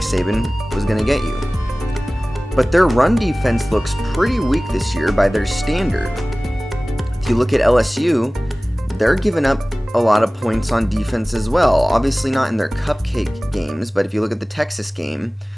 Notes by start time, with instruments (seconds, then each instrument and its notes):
Already playing: sub bass G1, ambient pad D3 G3 A#3 G4, horn section G3 D4 A#4, synth pluck G4 A#4, flute C6
0.05 clean electric guitar C5, shaker
0.17 flute A#5, finger snap, cross-stick
0.32 sub bass G1, synth pluck A#3 D4 G4 A#4, clean electric guitar D5, shaker
0.44 finger snap, kick, cross-stick, shaker
0.59 clean electric guitar D5, shaker
0.71 sub bass D1, horn section A3 F#4 D5, ambient pad A3 C4 F#4, synth pluck C4 D4 F#4 A4, flute A5, finger snap, cross-stick, clap, shaker
0.87 clean electric guitar D5, mid tom, shaker
0.99 sub bass D1, synth pluck C4 D4 F#4 A4, flute D6, finger snap, kick, cross-stick, shaker
1.15 clean electric guitar C5, shaker
1.26 clean electric guitar D5, mid tom, shaker
1.42 synth pluck C4 D4 F#4 A4, finger snap, cross-stick, shaker
1.48 flute D6
1.54 flute C6, kick, shaker
1.69 clean electric guitar C5, shaker
1.80 sub bass F1, synth pluck C4 D4 F#4 A4, clean electric guitar C5, flute A5, shaker
1.96 finger snap, cross-stick, shaker
2.08 sub bass F#1, synth pluck C4 D4 F#4 A4, kick, shaker
2.23 clean electric guitar D5, shaker
2.35 clean electric guitar C5, finger snap, cross-stick
2.51 sub bass F#1, synth pluck C4 D4 F#4 A4, shaker
2.62 clean electric guitar A4, finger snap, kick, cross-stick, shaker
2.77 sub bass F1, shaker
2.90 synth pluck C4 D4 F#4 A4, clean electric guitar F#4, finger snap, cross-stick, clap, shaker
3.05 sub bass D1, mid tom, shaker
3.17 sub bass G1, ambient pad D3 G3 A#3 G4, horn section G3 D4 A#4, synth pluck A#3 D4 G4 A#4, clean electric guitar D5, flute G5, finger snap, kick, cross-stick, shaker
3.34 shaker
3.44 clean electric guitar C5, mid tom, shaker
3.60 synth pluck A#3 D4 G4 A#4, finger snap, cross-stick, shaker
3.72 flute A#5, kick, shaker
3.88 flute A#5, shaker
3.98 sub bass F1, synth pluck A#3 D4 G4 A#4, clean electric guitar A#4, shaker
4.14 flute C6, finger snap, cross-stick, shaker
4.26 sub bass G1, synth pluck A#3 D4 G4 A#4, kick, shaker
4.41 clean electric guitar C5, shaker
4.53 flute A#5, finger snap, cross-stick
4.69 sub bass G1, synth pluck A#3 D4 G4 A#4, clean electric guitar D5, shaker
4.80 finger snap, kick, cross-stick, shaker
4.95 clean electric guitar D5, shaker
5.07 sub bass D1, ambient pad D3 A3 C4 F#4, horn section F#3 D4 A4, synth pluck C4 D4 F#4 A4, flute F#5, finger snap, cross-stick, clap, shaker
5.24 clean electric guitar D5, mid tom, shaker
5.35 sub bass D1, synth pluck C4 D4 F#4 A4, flute F#5, finger snap, kick, cross-stick, shaker
5.51 clean electric guitar C5, shaker
5.62 clean electric guitar D5, shaker
5.78 synth pluck C4 D4 F#4 A4, finger snap, cross-stick, shaker
5.90 flute F5, kick, shaker
6.06 clean electric guitar C5, shaker
6.16 sub bass F1, synth pluck C4 D4 F#4 A4, clean electric guitar A4, flute F#5, clap, shaker
6.32 finger snap, cross-stick, shaker
6.44 synth pluck C4 D4 F#4 A4, kick, shaker
6.60 clean electric guitar A4, shaker
6.71 sub bass F#1, clean electric guitar C5, finger snap, cross-stick, shaker
6.87 sub bass F#1, synth pluck C4 D4 F#4 A4, shaker
6.98 clean electric guitar C5, finger snap, kick, cross-stick, shaker
7.14 sub bass F1, shaker
7.26 sub bass D1, synth pluck C4 D4 F#4 A4, clean electric guitar A4, finger snap, cross-stick, clap, mid tom, shaker
7.42 mid tom, shaker
7.53 sub bass G1, synth pluck A#3 D4 G4 A#4, clean electric guitar D5, finger snap, cross-stick, shaker
7.71 shaker
7.81 clean electric guitar C5, shaker
7.96 synth pluck A#3 D4 G4 A#4, finger snap, cross-stick, shaker
8.08 shaker
8.24 shaker
8.35 sub bass G1, synth pluck A#3 D4 G4 A#4, clean electric guitar A#4, shaker
8.51 finger snap, cross-stick, shaker
8.63 sub bass A#1, shaker
8.78 clean electric guitar C5, shaker
8.89 synth pluck A#3 D4 G4 A#4, finger snap, cross-stick, shaker
9.06 sub bass G1, clean electric guitar D5, shaker
9.17 finger snap, cross-stick, shaker
9.32 clean electric guitar D5, shaker
9.44 sub bass D1, synth pluck C4 D4 F#4 A4, finger snap, cross-stick, shaker
9.60 clean electric guitar D5, shaker
9.71 synth pluck C4 D4 F#4 A4, finger snap, cross-stick, shaker
9.88 clean electric guitar C5, shaker
9.99 clean electric guitar D5, shaker
10.15 synth pluck C4 D4 F#4 A4, finger snap, cross-stick, shaker
10.27 shaker
10.42 clean electric guitar C5, shaker
10.53 sub bass F#1, synth pluck C4 D4 F#4 A4, clean electric guitar C5, shaker
10.69 finger snap, cross-stick, shaker
10.81 sub bass A1, shaker
10.96 clean electric guitar D5, shaker
11.07 synth pluck C4 D4 F#4 A4, clean electric guitar C5, finger snap, cross-stick, shaker
11.24 sub bass D1, shaker
11.35 sub bass D1, clean electric guitar A4, finger snap, cross-stick, shaker
11.50 shaker
11.62 sub bass F#1, synth pluck C4 D4 F#4 A4, clean electric guitar F#4, finger snap, cross-stick, shaker
11.79 shaker
11.89 sub bass G1, synth pluck A#3 D4 G4 A#4, clean electric guitar D5, finger snap, cross-stick, shaker
12.07 shaker
12.17 clean electric guitar C5, shaker
12.32 synth pluck A#3 D4 G4 A#4, finger snap, cross-stick, shaker
12.45 shaker
12.60 shaker
12.71 sub bass G1, synth pluck A#3 D4 G4 A#4, clean electric guitar A#4, shaker
12.87 finger snap, cross-stick, shaker
12.99 sub bass A#1, shaker
13.14 clean electric guitar C5, shaker
13.25 synth pluck A#3 D4 G4 A#4, finger snap, cross-stick, shaker
13.42 sub bass G1, clean electric guitar D5, shaker
13.53 finger snap, cross-stick, shaker
13.68 clean electric guitar D5, shaker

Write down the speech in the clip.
Saban was going to get you. But their run defense looks pretty weak this year by their standard. If you look at LSU, they're giving up a lot of points on defense as well. Obviously, not in their cupcake games, but if you look at the Texas game,